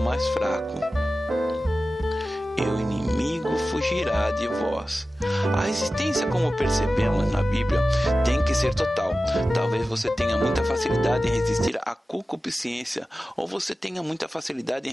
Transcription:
0.00 0.76 D2 medium
0.00 0.11 C5 medium
0.12 0.56 C5 medium
0.44 0.90 C4 medium
0.44 0.91 F#4 medium
0.44 0.91 B4 medium
0.44 0.91 D5 medium
0.80 0.88 E5 medium
0.80 muted upright bass stroke soft
0.92 1.60 D2 medium
0.92 1.27 D5 medium
1.28 1.49 B3 medium
1.28 1.49 E4 medium
1.28 1.49 A4 medium
1.28 1.50 C5 medium
1.28 1.68 C5 medium
1.64 1.97 D#2 medium
1.64 2.01 A4 medium
1.99 3.03 D2 medium
1.99 2.27 A4 medium
2.26 2.73 G4 medium
2.58 3.04 B2 medium
2.58 3.05 E4 medium
2.58 3.05 A4 medium
2.58 3.05 C5 medium
3.07 4.10 D2 medium
3.07 3.41 B4 medium
3.43 3.63 B3 soft
3.43 3.64 E4 soft
3.43 3.77 A4 medium
3.43 3.64 A4 soft
3.43 3.64 C5 medium
3.80 4.05 C5 medium
4.03 4.73 D5 medium
4.13 5.17 D2 medium
4.50 4.70 A3 medium
4.50 4.70 D4 medium
4.50 4.70 G4 soft
4.50 4.71 B4 medium
5.20 5.55 G2 medium
5.20 5.55 B4 medium
5.43 5.89 A3 medium
5.43 5.90 D4 medium
5.43 5.90 G4 medium
5.43 5.90 B4 medium
5.56 5.91 E2 medium
5.81 5.87 C5 medium
5.91 6.13 F#2 medium
5.91 6.31 D5 medium
6.14 6.26 A3 medium
6.14 6.27 D4 medium
6.14 6.27 G4 medium
6.14 6.27 A4 medium
6.14 muted upright bass stroke soft
6.27 6.48 B1 medium
6.27 6.54 B4 medium
6.49 6.86 A4 medium
6.49 muted upright bass stroke soft
6.61 6.97 F#1 medium
6.61 6.83 A3 medium
6.61 6.84 D4 medium
6.61 6.84 G4 medium
6.61 6.84 B4 medium
6.87 7.32 B4 medium
6.98 7.33 G#1 medium
7.33 7.68 G1 medium
7.33 7.68 B4 medium
7.68 8.03 B1 medium
7.68 8.09 D5 loud
8.04 8.39 C2 medium
8.04 8.25 B3 medium
8.04 8.25 E4 medium
8.04 8.26 A4 medium
8.04 8.26 C5 medium
8.04 8.30 E5 medium
8.28 8.63 D5 medium
8.40 8.51 D2 medium
8.51 8.63 B1 medium
8.63 8.75 G1 medium
8.63 8.70 C5 medium
8.76 9.11 E2 medium
8.76 9.06 D5 medium
9.09 9.24 F#2 medium
9.09 9.15 D#5 medium
9.13 9.42 E5 medium
9.24 9.35 D2 medium
9.34 9.46 B1 medium
9.34 9.46 G3 medium
9.34 9.46 C4 medium
9.34 9.47 F4 medium
9.34 9.47 A4 medium
9.46 9.81 A#2 medium
9.46 9.82 A#4 medium
9.82 10.03 A2 medium
10.06 10.13 C5 medium
10.06 muted upright bass stroke soft
10.18 10.31 F2 medium
10.18 10.57 D5 medium
10.31 10.41 D2 medium
10.41 10.52 A#1 medium
10.41 10.53 G3 medium
10.41 10.53 C4 medium
10.41 10.53 F4 medium
10.41 10.53 A4 medium
10.53 10.88 D2 medium
10.53 10.80 A#4 medium
10.78 11.14 A4 medium
10.89 11.24 A#1 medium
10.89 11.09 G3 medium
10.89 11.10 C4 medium
10.89 11.10 F4 medium
10.89 11.10 A4 medium
11.12 11.61 A#4 loud
11.24 11.58 A1 medium
11.59 11.68 F1 medium
11.59 11.68 G3 medium
11.59 11.68 C4 medium
11.59 11.68 F4 medium
11.59 11.68 A#4 medium

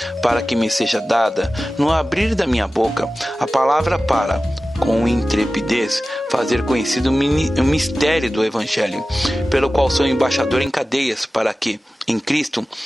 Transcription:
0.00 0.22 F2 medium
0.00 0.18 C#5 medium
0.17 0.30 D#5 medium
0.29 0.58 F2 medium
0.29 0.82 C#5 medium
0.29 snare loud
0.29 closed hi-hat medium
0.61 closed hi-hat medium
0.79 0.94 F5 medium
0.79 closed hi-hat medium
0.93 1.12 D#5 loud
0.93 closed hi-hat loud
1.12 1.41 C#5 medium
1.12 closed hi-hat soft
1.25 closed hi-hat medium
1.44 1.55 G#2 medium
1.44 1.57 D#5 medium
1.44 kick medium
1.56 2.13 E2 medium
1.56 2.09 C#5 medium
1.56 snare loud
1.56 closed hi-hat loud
1.88 kick loud
1.88 closed hi-hat medium
2.07 2.37 D#5 medium
2.20 2.77 D#2 loud
2.20 kick loud
2.20 closed hi-hat medium
2.51 kick medium
2.51 closed hi-hat medium
2.72 closed hi-hat medium
2.84 3.13 A#1 medium
2.84 3.28 F5 loud
2.84 snare loud
2.84 closed hi-hat medium
3.16 closed hi-hat medium
3.26 3.47 G#4 medium
3.34 closed hi-hat soft
3.47 3.83 A#4 loud
3.47 closed hi-hat loud
3.80 3.97 F#1 loud
3.80 closed hi-hat medium
3.87 4.12 C5 medium
3.87 3.91 C#5 medium
3.99 4.11 F#2 medium
3.99 kick medium
4.10 4.46 D3 loud
4.10 4.31 D5 medium
4.10 snare loud
4.10 closed hi-hat medium
4.31 4.72 E5 medium
4.31 kick loud
4.31 snare soft
4.44 4.73 D2 medium
4.44 kick loud
4.44 closed hi-hat medium
4.63 kick medium
4.74 5.39 C#2 loud
4.74 5.78 G#3 medium
4.74 5.78 C#4 medium
4.74 5.78 D#4 medium
4.74 5.79 F4 medium
4.74 5.00 F4 medium
4.74 4.84 A#4 medium
4.74 kick loud
4.74 closed hi-hat medium
4.83 5.82 C5 medium
4.96 5.22 F#4 medium
4.96 snare soft
5.09 closed hi-hat medium
5.21 5.43 G#4 loud
5.27 closed hi-hat medium
5.39 5.68 G#1 medium
5.39 5.86 A#4 medium
5.39 snare loud
5.39 closed hi-hat medium
5.71 closed hi-hat medium
5.85 6.07 C5 medium
5.89 closed hi-hat soft
6.04 6.29 C#5 medium
6.04 closed hi-hat loud
6.28 6.51 A#4 loud
6.35 7.13 G#3 medium
6.35 7.14 C#4 medium
6.35 7.14 D#4 medium
6.35 7.14 F4 medium
6.35 7.14 D#5 medium
6.35 closed hi-hat medium
6.49 6.69 G#4 medium
6.54 6.66 C2 medium
6.54 kick medium
6.68 6.93 F4 medium
6.68 snare medium
6.68 closed hi-hat medium
6.91 7.07 F#4 medium
6.99 kick medium
6.99 closed hi-hat medium
7.05 7.13 A#4 medium
7.12 7.75 G#4 medium
7.30 7.88 F1 loud
7.30 8.33 G#3 medium
7.30 8.34 C4 medium
7.30 8.34 D#4 medium
7.30 8.34 F4 medium
7.30 8.35 C5 medium
7.30 kick loud
7.30 closed hi-hat medium
7.62 kick loud
7.62 closed hi-hat medium
7.83 closed hi-hat medium
7.95 8.23 C2 medium
7.95 snare loud
7.95 closed hi-hat medium
8.26 closed hi-hat medium
8.59 8.77 G#4 medium
8.59 8.77 D#5 medium
8.59 closed hi-hat medium
8.79 8.91 C5 medium
8.79 8.91 F5 medium
8.91 9.10 G#4 medium
8.91 9.10 D#5 medium
8.91 9.09 A#5 medium
8.91 closed hi-hat medium
9.10 9.21 G#1 medium
9.10 9.22 F4 soft
9.10 9.23 C5 medium
9.10 9.23 G#5 medium
9.10 kick medium
9.22 9.51 F1 loud
9.22 9.76 A3 medium
9.22 9.76 D#4 medium
9.22 9.76 F4 medium
9.22 9.77 F#4 medium
9.22 9.54 C5 loud
9.22 9.53 F5 medium
9.22 snare loud
9.22 closed hi-hat medium
9.42 kick loud
9.42 snare soft
9.55 9.83 C2 loud
9.55 9.85 C5 medium
9.55 closed hi-hat medium
9.75 kick medium
9.86 10.43 F2 loud
9.86 10.67 C#4 medium
9.86 10.67 D#4 medium
9.86 10.67 F4 medium
9.86 10.67 G#4 medium
9.86 9.95 A#4 medium
9.86 10.32 A#4 loud
9.86 kick loud
9.86 closed hi-hat medium
9.95 10.67 C5 medium
10.07 snare soft
10.19 closed hi-hat medium
10.30 10.54 C#5 loud
10.38 closed hi-hat medium
10.50 10.67 F2 loud
10.50 10.67 C5 medium
10.50 snare loud
10.50 closed hi-hat medium

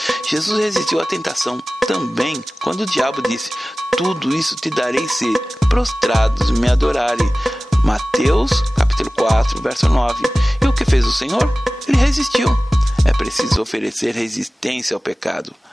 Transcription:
0.09 cross-stick medium
0.09 high agogo medium
0.09 shaker medium
0.24 shaker medium
0.36 shaker medium
0.51 high agogo medium
0.62 shaker soft
0.76 cross-stick medium
0.76 high agogo medium
0.76 shaker medium
0.87 low woodblock medium
0.87 shaker medium
1.03 high agogo medium
1.14 shaker soft
1.29 shaker medium
1.41 high agogo medium
1.41 shaker medium
1.67 high agogo medium
1.67 shaker medium
1.82 cross-stick loud
1.82 shaker medium
1.94 high agogo medium
1.94 shaker medium
2.20 cross-stick medium
2.20 high agogo medium
2.20 shaker medium
2.34 shaker medium
2.47 shaker medium
2.61 high agogo medium
2.72 shaker soft
2.87 high agogo medium
2.87 shaker medium
2.98 cross-stick medium
2.98 low woodblock medium
2.98 shaker medium
3.14 high agogo medium
3.25 cross-stick loud
3.25 shaker soft
3.39 shaker medium
3.51 high agogo medium
3.51 shaker medium
3.77 high agogo medium
3.77 shaker medium
3.93 cross-stick loud
3.93 shaker medium
4.04 high agogo medium
4.04 low woodblock medium
4.04 shaker medium
4.30 high agogo medium
4.30 shaker medium
4.45 shaker medium
4.57 shaker medium
4.72 high agogo medium
4.83 shaker soft
4.97 cross-stick medium
4.97 high agogo medium
4.97 shaker medium
5.08 low woodblock medium
5.08 shaker medium
5.24 high agogo medium
5.35 cross-stick loud
5.35 shaker soft
5.50 shaker medium
5.62 kick loud
5.62 high agogo medium
5.62 shaker medium
5.88 high agogo medium
5.88 shaker medium
6.03 cross-stick loud
6.03 shaker medium
6.15 kick medium
6.15 high agogo medium
6.15 shaker medium
6.41 kick medium
6.41 cross-stick medium
6.41 high agogo medium
6.41 shaker medium
6.55 shaker medium
6.67 kick loud
6.67 shaker medium
6.82 high agogo medium
6.93 shaker soft
7.08 high agogo medium
7.08 shaker medium
7.19 kick medium
7.19 cross-stick medium
7.19 low woodblock medium
7.19 shaker medium
7.35 high agogo medium
7.46 cross-stick loud
7.46 shaker soft
7.61 shaker medium
7.72 kick loud
7.72 high agogo medium
7.72 shaker medium
7.98 high agogo medium
7.98 shaker medium
8.14 cross-stick loud
8.14 shaker medium
8.25 kick medium
8.25 high agogo medium
8.25 shaker medium
8.51 kick loud
8.51 cross-stick medium
8.51 high agogo medium
8.51 shaker medium
8.66 shaker medium
8.78 kick loud
8.78 shaker medium
8.93 high agogo medium
9.04 shaker soft
9.18 cross-stick medium
9.18 high agogo medium
9.18 shaker medium
9.29 kick loud
9.29 low woodblock medium
9.29 shaker medium
9.45 high agogo medium
9.56 shaker soft
9.71 shaker medium
9.83 kick loud
9.83 high agogo medium
9.83 shaker medium
10.09 high agogo medium
10.09 shaker medium
10.24 cross-stick loud
10.24 shaker medium
10.35 kick medium
10.35 high agogo medium
10.35 shaker medium
10.62 kick medium
10.62 cross-stick medium
10.62 high agogo medium
10.62 shaker medium
10.76 shaker medium
10.88 kick loud
10.88 shaker medium
11.04 high agogo medium
11.14 shaker soft
11.29 high agogo medium
11.29 shaker medium
11.40 kick medium
11.40 cross-stick loud
11.40 low woodblock medium
11.40 shaker medium
11.56 high agogo medium
11.67 cross-stick loud
11.67 shaker soft
11.81 shaker medium
11.93 kick loud
11.93 high agogo medium
11.93 shaker medium
12.19 high agogo medium
12.19 shaker medium
12.35 cross-stick loud
12.35 shaker medium
12.46 kick medium
12.46 high agogo medium
12.46 low woodblock medium
12.46 shaker medium
12.72 kick medium
12.72 high agogo medium
12.72 shaker medium
12.87 shaker medium
12.99 kick loud
12.99 shaker medium
13.14 high agogo medium
13.25 shaker soft
13.39 cross-stick medium
13.39 high agogo medium
13.39 shaker medium
13.50 kick medium
13.50 low woodblock medium
13.50 shaker medium

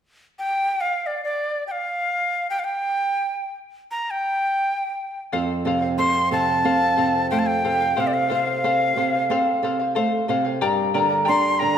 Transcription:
0.39 0.82 G5 medium
0.81 1.08 F5 medium
1.06 1.23 D5 medium
1.24 1.64 D5 medium
1.67 1.73 G5 medium
1.71 2.49 F5 medium
2.50 2.61 G5 medium
2.59 2.66 F5 medium
2.64 3.53 G5 medium
3.91 4.12 A#5 medium
4.10 5.20 G5 medium
5.32 7.93 F2 medium
5.32 5.64 A4 medium
5.32 5.66 C5 medium
5.32 5.66 F5 medium
5.65 5.98 C3 soft
5.65 5.83 A4 medium
5.65 5.82 C5 medium
5.65 5.81 F5 medium
5.82 5.97 C5 soft
5.82 5.98 F5 medium
5.98 6.31 C4 medium
5.98 6.30 A4 medium
5.98 6.31 C5 medium
5.98 6.32 F5 medium
5.98 6.30 C6 medium
6.31 6.64 C3 soft
6.31 6.48 A4 soft
6.31 6.47 C5 medium
6.31 6.46 F5 medium
6.31 7.28 A5 medium
6.48 6.64 C5 soft
6.48 6.64 F5 soft
6.65 6.97 C4 medium
6.65 6.96 A4 medium
6.65 6.96 C5 medium
6.65 6.97 F5 medium
6.97 7.30 C3 soft
6.97 7.14 A4 medium
6.97 7.14 C5 medium
6.97 7.13 F5 medium
7.14 7.30 C5 soft
7.14 7.31 F5 soft
7.31 7.64 A3 soft
7.31 7.63 A4 medium
7.31 7.63 C5 medium
7.31 7.64 F5 medium
7.31 7.41 G5 medium
7.39 7.48 A5 medium
7.46 8.02 G5 medium
7.64 7.97 C3 soft
7.64 7.81 A4 soft
7.64 7.80 C5 medium
7.64 7.79 F5 medium
7.81 7.95 C5 soft
7.81 7.96 F5 soft
7.96 8.95 C3 medium
7.96 8.27 A4 medium
7.96 8.28 C5 medium
7.96 8.29 F5 medium
7.96 8.09 F5 medium
8.07 8.15 D5 medium
8.14 8.32 F5 medium
8.29 8.46 A4 medium
8.29 8.46 C5 medium
8.29 8.63 C5 soft
8.29 8.45 F5 medium
8.34 9.60 F5 medium
8.47 8.63 C5 soft
8.47 8.63 F5 soft
8.64 8.96 C4 soft
8.64 8.96 A4 medium
8.64 8.96 C5 medium
8.64 8.97 F5 medium
8.96 9.28 C3 soft
8.96 9.13 A4 medium
8.96 9.13 C5 medium
8.96 9.12 F5 medium
9.13 9.30 C5 soft
9.13 9.30 F5 soft
9.30 9.62 C4 soft
9.30 9.62 A4 medium
9.30 9.63 C5 medium
9.30 9.63 F5 medium
9.63 9.95 C3 soft
9.63 9.79 A4 medium
9.63 9.79 C5 medium
9.63 9.78 F5 medium
9.79 9.95 C5 soft
9.79 9.95 F5 soft
9.95 10.28 A3 soft
9.95 10.27 A4 medium
9.95 10.28 C5 medium
9.95 10.29 F5 medium
10.28 10.61 C3 medium
10.28 10.45 A4 medium
10.28 10.44 C5 medium
10.28 10.43 F5 medium
10.45 10.61 C5 soft
10.45 10.61 F5 medium
10.61 11.78 G2 medium
10.61 10.94 G4 medium
10.61 10.93 A#4 medium
10.61 10.93 D5 medium
10.61 10.93 G5 medium
10.61 10.94 A#5 medium
10.94 11.27 D3 soft
10.94 11.10 A#4 medium
10.94 11.09 D5 medium
10.94 11.11 G5 medium
10.94 11.08 A#5 medium
11.09 11.25 A#4 soft
11.09 11.25 D5 soft
11.09 11.25 A#5 soft
11.25 11.59 G4 medium
11.25 11.59 A#4 medium
11.25 11.59 D5 medium
11.25 11.58 G5 medium
11.25 11.60 A#5 medium
11.25 11.61 C6 medium
11.29 11.60 D4 medium
11.59 11.78 D3 medium
11.59 11.75 A#4 soft
11.59 11.75 D5 medium
11.59 11.76 G5 medium
11.59 11.78 A#5 medium
11.59 11.73 A#5 medium
11.75 11.78 A#5 soft

